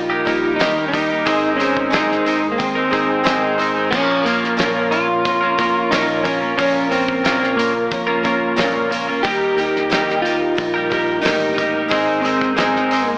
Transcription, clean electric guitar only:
0.10 A#3 D#4 G4
0.26 G3 A#3 D#4 G4
0.60 D#3 G3 A#3 D#4 G4
0.75 A#3 D#4 G4
0.92 G3 A#3 D#4 G4
1.09 A#3 D#4 G4
1.25 G#3 C4 D#4 A#4
1.58 G#3 C4 D#4 A#4
1.93 G#3 C4 D#4 A#4
2.09 C4 D#4 A#4
2.25 G#3 C4 D#4 A#4
2.43 muted clean electric guitar stroke
2.75 C4 D#4 A#4
2.91 G#3 C4 D#4 A#4
3.24 G#3 C4 D#4 A#4
3.41 C4 D#4 A#4
3.58 G#3 C4 D#4 A#4
3.75 C4 D#4 A#4
3.92 A#2 F3 A#3 C#4 F4 A#4
4.25 A#3 C#4 F4 A#4
4.57 A#2 F3 A#3 C#4 F4 A#4
4.74 A#3 C#4 F4 A#4
4.91 A#3 C#4 F4 A#4
5.08 muted clean electric guitar stroke
5.41 A#3 C#4 F4 A#4
5.58 A#3 C#4 F4 A#4
5.91 A#2 F3 A#3 C#4 F4 A#4
6.07 A#3 C#4 F4 A#4
6.24 A#3 C#4 F4 A#4
6.40 A#3 C#4 F4 A#4
6.57 A#2 F3 A#3 C#4 F4 A#4
6.90 A#3 C#4 F4 A#4
7.23 A#2 F3 A#3 C#4 F4 A#4
7.40 A#3 C#4 F4 A#4
7.56 A#3 C#4 F4 A#4
7.74 muted clean electric guitar stroke
8.07 A#3 C#4 F4 A#4
8.23 A#3 C#4 F4 A#4
8.57 A#2 F3 A#3 C#4 F4 A#4
8.73 A#3 C#4 F4 A#4
8.90 A#3 C#4 F4 A#4
9.07 A#3 C#4 F4 A#4
9.23 D#3 G3 A#3 G4 A#4
9.56 G3 A#3 G4 A#4
9.90 D#3 G3 A#3 G4 A#4
10.07 G3 G4 A#4
10.23 G3 A#3 G4 A#4
10.41 muted clean electric guitar stroke
10.74 G3 G4 A#4
10.90 G3 A#3 G4 A#4
11.24 D#3 G3 A#3 G4 A#4
11.41 G3 G4 A#4
11.57 G3 A#3 G4 A#4
11.74 G3 G4 A#4
11.91 G#3 C4 D#4 A#4
12.24 G#3 C4 D#4 A#4
12.57 G#3 C4 D#4 A#4
12.74 C4 D#4 A#4
12.91 G#3 C4 D#4 A#4
13.09 muted clean electric guitar stroke

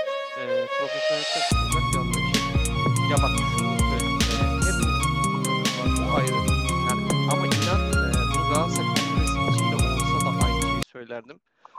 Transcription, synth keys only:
1.51 A#2
1.72 C#3
1.93 F3
2.13 A#3
2.34 C#4
2.55 A#2
2.76 C#3
2.96 F3
3.17 A#2
3.38 C#3
3.59 F3
3.79 A#3
4.00 C#4
4.20 A#2
4.41 C#3
4.62 F3
4.82 C3
5.03 D#3
5.24 G3
5.45 C4
5.65 C5
5.86 C3
6.07 D#3
6.27 G3
6.48 C#3
6.69 F3
6.89 G#3
7.10 C#4
7.31 C#5
7.51 C#3
7.72 F3
7.93 G#3
8.14 A#2
8.34 C#3
8.55 F3
8.76 A#3
8.96 C#4
9.17 A#2
9.38 C#3
9.58 F3
9.79 A#2
10.00 C#3
10.21 F3
10.41 A#3
10.62 C#4

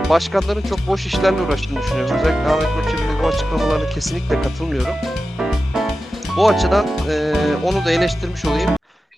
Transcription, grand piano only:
Already playing: A4
1.13 G3 B3 D4 F#4
1.76 B4
1.91 C#5
2.09 G#3 B3 D#4 F4
2.14 E5
2.29 F5
2.49 D#5
2.65 B4
2.87 A#4
3.01 A4
3.19 C5
3.23 C#5
3.39 B4
3.60 D5
3.75 C#5
4.29 A#3 D4 E4 G4
4.85 E5
5.06 C5
5.39 A#3 D4 E4 G4
5.74 A3 C#4 E4 A4
6.29 C#6
6.48 A3 C#4 E4 F#4 A5
7.33 G3 B3 D4 F#4
7.76 G5
7.97 E5
8.47 E4 A4
8.67 D2 F#3 A3 C#4 E4

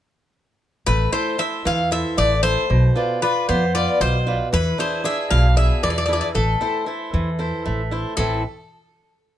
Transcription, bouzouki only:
0.86 B4
1.13 C5
1.39 E5
1.67 F5
1.92 E5
2.18 D5
2.43 C5
3.22 B4
3.49 C5
3.75 D5
4.01 C5
4.54 B4
4.80 C5
5.05 E5
5.31 F5
5.57 E5
5.83 D5
5.90 D5
5.98 D5
6.06 D5
6.13 D5
6.21 D5
6.35 A4
8.17 A4

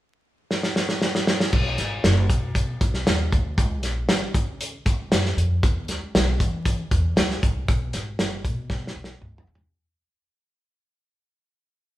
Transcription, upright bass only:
1.53 B1
1.78 G#1
2.04 F#1
2.29 B2
2.81 B1
3.06 D#2
3.32 D2
3.58 C#2
3.83 A#1
4.09 G#1
4.34 C#3
4.86 C#2
5.11 F#2
5.37 F2
5.63 E2
5.89 C#2
6.15 B1
6.40 E3
6.91 E2
7.16 C#2
7.43 C2
7.68 B1
7.94 G#1
8.19 F#1
8.44 B2
8.96 B1
9.21 C#2
9.47 C2

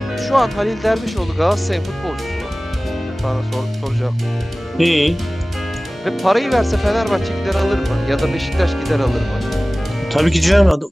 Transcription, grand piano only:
0.17 F#3 A#3 B3 D#4
1.51 G#3 A#3 C#4 F4
2.84 G3 A3 C4 D#4
4.73 G3 C4 D4 F4
6.06 A#2 G#3 C4 D4 F4
6.52 G3 A#3 C4 D#4 F4
7.06 G3 A#3 C4 D#4 G4
8.18 G#3 A#3 C4 C#4 F4
9.06 G3 A#3 C4 D4 D#4
9.50 G3 A#3 C4 D4 D#4
10.51 F3 G#3 C4 D4 F4

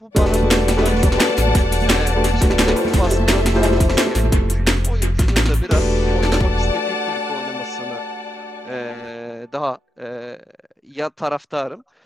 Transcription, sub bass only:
0.16 E1
1.38 A1
1.55 E1
2.42 D1
2.94 F1
4.15 A1
4.32 F1
5.19 A1
5.71 E1

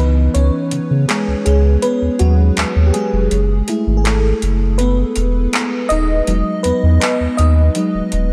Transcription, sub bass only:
Already playing: C#2
0.35 C#2
0.72 C#3
0.90 C#3
1.27 C#2
1.46 C#2
2.02 D#2
2.20 D#2
2.57 D#2
2.76 D#2
3.13 F1
3.31 F#1
3.87 G#1
4.42 F#1
5.16 E1
5.90 D#1
6.27 E1
6.64 E2
6.83 E2
7.20 D#2
7.38 D#2
7.94 D#1
8.13 D#1

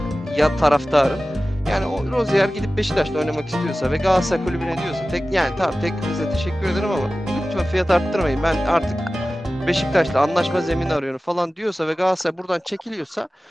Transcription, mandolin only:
0.41 A#3 F4 D5 A#5
1.03 C4 G4 D#5 G5
1.66 C4 G4 D#5 G5
2.28 C4 G4 D#5 G5
2.89 C4 G4 D#5 G5
3.52 A#3 F4 D5 A#5
4.15 A#3 F4 D5 A#5
4.77 C4 G4 D#5 G5
5.39 C4 G4 D#5 G5
6.02 C4 G#4 D#5 G#5
6.64 C4 G#4 D#5 G#5
7.26 C4 G#4 D#5 G#5
7.89 C4 G#4 D#5 G#5
8.51 C4 G#4 D#5 G#5
9.13 C4 G#4 D#5 G#5
9.75 C4 G4 D#5 G5
10.38 C4 G4 D#5 G5

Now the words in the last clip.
ya taraftarım. Yani o Rozier gidip Beşiktaş'ta oynamak istiyorsa ve Galatasaray kulübüne diyorsa tek yani tamam teklifinize teşekkür ederim ama lütfen fiyat arttırmayın. Ben artık Beşiktaş'la anlaşma zemini arıyorum falan diyorsa ve Galatasaray buradan çekiliyorsa